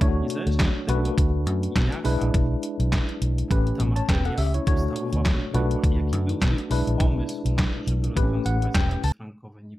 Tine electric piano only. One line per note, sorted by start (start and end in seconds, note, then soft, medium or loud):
0.01 0.87 A3 medium
0.01 0.89 D4 medium
0.01 0.09 E4 medium
0.01 0.89 C#5 medium
0.08 0.88 F#4 medium
0.88 2.02 A3 medium
0.88 0.96 C#4 medium
0.88 2.03 F#4 medium
0.88 2.03 B4 medium
0.95 2.03 D4 medium
2.04 3.47 G#3 medium
2.04 3.47 D4 medium
2.04 3.48 E4 medium
2.04 3.48 B4 medium
3.50 4.64 A3 medium
3.50 4.65 C#4 medium
3.50 3.79 G4 medium
3.50 3.80 B4 medium
3.96 4.08 C#5 medium
3.96 4.08 A5 medium
4.09 4.24 B4 medium
4.09 4.24 G5 medium
4.25 4.38 A4 medium
4.25 4.37 F#5 medium
4.38 4.54 G4 medium
4.38 4.53 E5 medium
4.54 4.82 E4 soft
4.54 4.66 C#5 medium
4.67 5.52 A3 medium
4.67 5.53 D4 medium
4.67 5.53 F#4 medium
4.67 5.55 C#5 medium
5.54 6.68 A3 medium
5.54 6.68 D4 medium
5.54 6.69 F#4 medium
5.54 6.69 B4 medium
6.70 8.13 G#3 medium
6.70 8.13 D4 medium
6.70 8.14 E4 medium
6.70 8.14 B4 medium
8.16 9.12 A3 medium
8.16 8.24 C4 medium
8.16 9.12 G4 medium
8.16 9.12 B4 medium
8.23 9.12 C#4 medium
8.46 8.73 F#5 medium
8.75 9.02 G5 medium
9.04 9.12 A5 medium